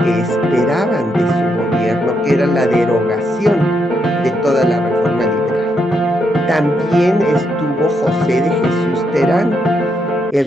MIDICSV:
0, 0, Header, 1, 2, 480
1, 0, Start_track
1, 0, Tempo, 288323
1, 220, Time_signature, 4, 2, 24, 8
1, 17166, End_track
2, 0, Start_track
2, 0, Title_t, "Upright piano"
2, 0, Program_c, 0, 0
2, 0, Note_on_c, 0, 53, 98
2, 0, Note_on_c, 0, 65, 92
2, 4, Note_on_c, 0, 77, 93
2, 380, Note_off_c, 0, 53, 0
2, 382, Note_off_c, 0, 65, 0
2, 388, Note_off_c, 0, 77, 0
2, 469, Note_on_c, 0, 57, 87
2, 475, Note_on_c, 0, 69, 77
2, 480, Note_on_c, 0, 72, 93
2, 662, Note_off_c, 0, 57, 0
2, 666, Note_off_c, 0, 69, 0
2, 669, Note_off_c, 0, 72, 0
2, 708, Note_on_c, 0, 53, 89
2, 712, Note_on_c, 0, 65, 92
2, 716, Note_on_c, 0, 77, 98
2, 902, Note_off_c, 0, 53, 0
2, 904, Note_off_c, 0, 65, 0
2, 907, Note_off_c, 0, 77, 0
2, 952, Note_on_c, 0, 57, 89
2, 956, Note_on_c, 0, 69, 85
2, 961, Note_on_c, 0, 72, 82
2, 1341, Note_off_c, 0, 57, 0
2, 1344, Note_off_c, 0, 69, 0
2, 1347, Note_off_c, 0, 72, 0
2, 1425, Note_on_c, 0, 57, 74
2, 1429, Note_on_c, 0, 69, 76
2, 1437, Note_on_c, 0, 72, 86
2, 1818, Note_off_c, 0, 57, 0
2, 1820, Note_off_c, 0, 69, 0
2, 1825, Note_off_c, 0, 72, 0
2, 1905, Note_on_c, 0, 53, 98
2, 1910, Note_on_c, 0, 77, 95
2, 1912, Note_on_c, 0, 65, 91
2, 2101, Note_off_c, 0, 53, 0
2, 2104, Note_off_c, 0, 77, 0
2, 2105, Note_off_c, 0, 65, 0
2, 2142, Note_on_c, 0, 53, 94
2, 2147, Note_on_c, 0, 65, 93
2, 2153, Note_on_c, 0, 77, 98
2, 2536, Note_off_c, 0, 53, 0
2, 2540, Note_off_c, 0, 65, 0
2, 2543, Note_off_c, 0, 77, 0
2, 2623, Note_on_c, 0, 57, 83
2, 2632, Note_on_c, 0, 69, 77
2, 2635, Note_on_c, 0, 70, 78
2, 2821, Note_off_c, 0, 57, 0
2, 2825, Note_off_c, 0, 69, 0
2, 2828, Note_off_c, 0, 70, 0
2, 2861, Note_on_c, 0, 53, 102
2, 2865, Note_on_c, 0, 65, 98
2, 2871, Note_on_c, 0, 77, 97
2, 3256, Note_off_c, 0, 53, 0
2, 3259, Note_off_c, 0, 65, 0
2, 3263, Note_off_c, 0, 77, 0
2, 3340, Note_on_c, 0, 57, 78
2, 3344, Note_on_c, 0, 69, 74
2, 3348, Note_on_c, 0, 70, 80
2, 3539, Note_off_c, 0, 57, 0
2, 3542, Note_off_c, 0, 69, 0
2, 3544, Note_off_c, 0, 70, 0
2, 3589, Note_on_c, 0, 57, 80
2, 3593, Note_on_c, 0, 69, 72
2, 3603, Note_on_c, 0, 70, 67
2, 3784, Note_off_c, 0, 57, 0
2, 3787, Note_off_c, 0, 69, 0
2, 3793, Note_off_c, 0, 70, 0
2, 3822, Note_on_c, 0, 53, 95
2, 3830, Note_on_c, 0, 65, 92
2, 3832, Note_on_c, 0, 77, 93
2, 4217, Note_off_c, 0, 53, 0
2, 4222, Note_off_c, 0, 65, 0
2, 4224, Note_off_c, 0, 77, 0
2, 4304, Note_on_c, 0, 57, 88
2, 4307, Note_on_c, 0, 69, 84
2, 4316, Note_on_c, 0, 72, 90
2, 4502, Note_off_c, 0, 57, 0
2, 4504, Note_off_c, 0, 69, 0
2, 4509, Note_off_c, 0, 72, 0
2, 4541, Note_on_c, 0, 53, 91
2, 4549, Note_on_c, 0, 65, 105
2, 4550, Note_on_c, 0, 77, 96
2, 4740, Note_off_c, 0, 53, 0
2, 4745, Note_off_c, 0, 65, 0
2, 4746, Note_off_c, 0, 77, 0
2, 4791, Note_on_c, 0, 57, 92
2, 4797, Note_on_c, 0, 69, 79
2, 4801, Note_on_c, 0, 72, 89
2, 5184, Note_off_c, 0, 57, 0
2, 5187, Note_off_c, 0, 69, 0
2, 5189, Note_off_c, 0, 72, 0
2, 5274, Note_on_c, 0, 57, 80
2, 5275, Note_on_c, 0, 69, 83
2, 5283, Note_on_c, 0, 72, 73
2, 5665, Note_off_c, 0, 57, 0
2, 5666, Note_off_c, 0, 69, 0
2, 5671, Note_off_c, 0, 72, 0
2, 5752, Note_on_c, 0, 53, 98
2, 5752, Note_on_c, 0, 65, 101
2, 5758, Note_on_c, 0, 77, 92
2, 5947, Note_off_c, 0, 53, 0
2, 5947, Note_off_c, 0, 65, 0
2, 5951, Note_off_c, 0, 77, 0
2, 5998, Note_on_c, 0, 53, 93
2, 6006, Note_on_c, 0, 65, 92
2, 6006, Note_on_c, 0, 77, 95
2, 6388, Note_off_c, 0, 53, 0
2, 6392, Note_off_c, 0, 65, 0
2, 6393, Note_off_c, 0, 77, 0
2, 6492, Note_on_c, 0, 57, 89
2, 6495, Note_on_c, 0, 69, 88
2, 6498, Note_on_c, 0, 70, 87
2, 6679, Note_off_c, 0, 57, 0
2, 6681, Note_off_c, 0, 69, 0
2, 6683, Note_off_c, 0, 70, 0
2, 6721, Note_on_c, 0, 53, 101
2, 6725, Note_on_c, 0, 65, 107
2, 6735, Note_on_c, 0, 77, 94
2, 7110, Note_off_c, 0, 53, 0
2, 7112, Note_off_c, 0, 65, 0
2, 7118, Note_off_c, 0, 77, 0
2, 7204, Note_on_c, 0, 57, 81
2, 7209, Note_on_c, 0, 69, 81
2, 7213, Note_on_c, 0, 70, 78
2, 7395, Note_off_c, 0, 57, 0
2, 7398, Note_off_c, 0, 69, 0
2, 7400, Note_off_c, 0, 70, 0
2, 7443, Note_on_c, 0, 57, 83
2, 7450, Note_on_c, 0, 69, 74
2, 7455, Note_on_c, 0, 70, 79
2, 7634, Note_off_c, 0, 57, 0
2, 7638, Note_off_c, 0, 69, 0
2, 7641, Note_off_c, 0, 70, 0
2, 7687, Note_on_c, 0, 53, 91
2, 7689, Note_on_c, 0, 65, 90
2, 7698, Note_on_c, 0, 77, 100
2, 8073, Note_off_c, 0, 53, 0
2, 8074, Note_off_c, 0, 65, 0
2, 8080, Note_off_c, 0, 77, 0
2, 8157, Note_on_c, 0, 57, 82
2, 8163, Note_on_c, 0, 69, 80
2, 8166, Note_on_c, 0, 72, 75
2, 8351, Note_off_c, 0, 57, 0
2, 8354, Note_off_c, 0, 69, 0
2, 8356, Note_off_c, 0, 72, 0
2, 8401, Note_on_c, 0, 53, 93
2, 8408, Note_on_c, 0, 65, 91
2, 8413, Note_on_c, 0, 77, 91
2, 8593, Note_off_c, 0, 53, 0
2, 8597, Note_off_c, 0, 65, 0
2, 8600, Note_off_c, 0, 77, 0
2, 8648, Note_on_c, 0, 57, 89
2, 8654, Note_on_c, 0, 69, 91
2, 8657, Note_on_c, 0, 72, 91
2, 9034, Note_off_c, 0, 57, 0
2, 9037, Note_off_c, 0, 69, 0
2, 9039, Note_off_c, 0, 72, 0
2, 9127, Note_on_c, 0, 57, 85
2, 9130, Note_on_c, 0, 69, 77
2, 9130, Note_on_c, 0, 72, 75
2, 9513, Note_off_c, 0, 57, 0
2, 9515, Note_off_c, 0, 69, 0
2, 9515, Note_off_c, 0, 72, 0
2, 9605, Note_on_c, 0, 53, 82
2, 9609, Note_on_c, 0, 65, 92
2, 9616, Note_on_c, 0, 77, 91
2, 9795, Note_off_c, 0, 53, 0
2, 9797, Note_off_c, 0, 65, 0
2, 9801, Note_off_c, 0, 77, 0
2, 9842, Note_on_c, 0, 53, 88
2, 9851, Note_on_c, 0, 65, 99
2, 9851, Note_on_c, 0, 77, 99
2, 10230, Note_off_c, 0, 53, 0
2, 10235, Note_off_c, 0, 65, 0
2, 10235, Note_off_c, 0, 77, 0
2, 10328, Note_on_c, 0, 57, 80
2, 10333, Note_on_c, 0, 69, 82
2, 10337, Note_on_c, 0, 70, 83
2, 10516, Note_off_c, 0, 57, 0
2, 10520, Note_off_c, 0, 69, 0
2, 10522, Note_off_c, 0, 70, 0
2, 10564, Note_on_c, 0, 53, 100
2, 10569, Note_on_c, 0, 65, 100
2, 10575, Note_on_c, 0, 77, 103
2, 10951, Note_off_c, 0, 53, 0
2, 10954, Note_off_c, 0, 65, 0
2, 10957, Note_off_c, 0, 77, 0
2, 11042, Note_on_c, 0, 57, 74
2, 11043, Note_on_c, 0, 69, 89
2, 11053, Note_on_c, 0, 70, 81
2, 11233, Note_off_c, 0, 57, 0
2, 11234, Note_off_c, 0, 69, 0
2, 11239, Note_off_c, 0, 70, 0
2, 11276, Note_on_c, 0, 57, 80
2, 11279, Note_on_c, 0, 69, 78
2, 11282, Note_on_c, 0, 70, 80
2, 11469, Note_off_c, 0, 57, 0
2, 11471, Note_off_c, 0, 69, 0
2, 11473, Note_off_c, 0, 70, 0
2, 11515, Note_on_c, 0, 53, 97
2, 11525, Note_on_c, 0, 65, 94
2, 11527, Note_on_c, 0, 77, 91
2, 11905, Note_off_c, 0, 53, 0
2, 11911, Note_off_c, 0, 65, 0
2, 11912, Note_off_c, 0, 77, 0
2, 11987, Note_on_c, 0, 57, 85
2, 11989, Note_on_c, 0, 69, 88
2, 11996, Note_on_c, 0, 72, 90
2, 12184, Note_off_c, 0, 57, 0
2, 12185, Note_off_c, 0, 69, 0
2, 12189, Note_off_c, 0, 72, 0
2, 12229, Note_on_c, 0, 65, 87
2, 12230, Note_on_c, 0, 53, 95
2, 12237, Note_on_c, 0, 77, 100
2, 12425, Note_off_c, 0, 53, 0
2, 12425, Note_off_c, 0, 65, 0
2, 12430, Note_off_c, 0, 77, 0
2, 12468, Note_on_c, 0, 57, 84
2, 12472, Note_on_c, 0, 69, 87
2, 12475, Note_on_c, 0, 72, 79
2, 12860, Note_off_c, 0, 57, 0
2, 12863, Note_off_c, 0, 69, 0
2, 12864, Note_off_c, 0, 72, 0
2, 12936, Note_on_c, 0, 57, 87
2, 12942, Note_on_c, 0, 69, 85
2, 12948, Note_on_c, 0, 72, 73
2, 13333, Note_off_c, 0, 57, 0
2, 13337, Note_off_c, 0, 69, 0
2, 13340, Note_off_c, 0, 72, 0
2, 13423, Note_on_c, 0, 53, 88
2, 13428, Note_on_c, 0, 65, 106
2, 13436, Note_on_c, 0, 77, 85
2, 13620, Note_off_c, 0, 53, 0
2, 13623, Note_off_c, 0, 65, 0
2, 13628, Note_off_c, 0, 77, 0
2, 13660, Note_on_c, 0, 53, 91
2, 13670, Note_on_c, 0, 65, 99
2, 13670, Note_on_c, 0, 77, 88
2, 14055, Note_off_c, 0, 53, 0
2, 14060, Note_off_c, 0, 77, 0
2, 14061, Note_off_c, 0, 65, 0
2, 14146, Note_on_c, 0, 57, 80
2, 14155, Note_on_c, 0, 69, 80
2, 14159, Note_on_c, 0, 70, 83
2, 14342, Note_off_c, 0, 57, 0
2, 14347, Note_off_c, 0, 69, 0
2, 14349, Note_off_c, 0, 70, 0
2, 14377, Note_on_c, 0, 65, 99
2, 14378, Note_on_c, 0, 53, 109
2, 14389, Note_on_c, 0, 77, 102
2, 14772, Note_off_c, 0, 65, 0
2, 14773, Note_off_c, 0, 53, 0
2, 14780, Note_off_c, 0, 77, 0
2, 14856, Note_on_c, 0, 57, 75
2, 14863, Note_on_c, 0, 69, 82
2, 14871, Note_on_c, 0, 70, 80
2, 15055, Note_off_c, 0, 57, 0
2, 15059, Note_off_c, 0, 69, 0
2, 15064, Note_off_c, 0, 70, 0
2, 15103, Note_on_c, 0, 57, 74
2, 15110, Note_on_c, 0, 69, 77
2, 15111, Note_on_c, 0, 70, 76
2, 15299, Note_off_c, 0, 57, 0
2, 15303, Note_off_c, 0, 69, 0
2, 15304, Note_off_c, 0, 70, 0
2, 15342, Note_on_c, 0, 53, 89
2, 15346, Note_on_c, 0, 65, 96
2, 15352, Note_on_c, 0, 77, 96
2, 15734, Note_off_c, 0, 53, 0
2, 15736, Note_off_c, 0, 65, 0
2, 15740, Note_off_c, 0, 77, 0
2, 15832, Note_on_c, 0, 57, 82
2, 15840, Note_on_c, 0, 69, 93
2, 15840, Note_on_c, 0, 72, 87
2, 16023, Note_off_c, 0, 57, 0
2, 16028, Note_off_c, 0, 69, 0
2, 16028, Note_off_c, 0, 72, 0
2, 16060, Note_on_c, 0, 53, 93
2, 16066, Note_on_c, 0, 65, 103
2, 16075, Note_on_c, 0, 77, 96
2, 16256, Note_off_c, 0, 53, 0
2, 16260, Note_off_c, 0, 65, 0
2, 16265, Note_off_c, 0, 77, 0
2, 16298, Note_on_c, 0, 57, 85
2, 16302, Note_on_c, 0, 69, 86
2, 16307, Note_on_c, 0, 72, 90
2, 16691, Note_off_c, 0, 57, 0
2, 16693, Note_off_c, 0, 69, 0
2, 16696, Note_off_c, 0, 72, 0
2, 16782, Note_on_c, 0, 57, 89
2, 16790, Note_on_c, 0, 69, 71
2, 16791, Note_on_c, 0, 72, 83
2, 17166, Note_off_c, 0, 57, 0
2, 17166, Note_off_c, 0, 69, 0
2, 17166, Note_off_c, 0, 72, 0
2, 17166, End_track
0, 0, End_of_file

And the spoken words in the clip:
que esperaban de su gobierno, que era la derogación de toda la reforma liberal. También estuvo José de Jesús Terán, el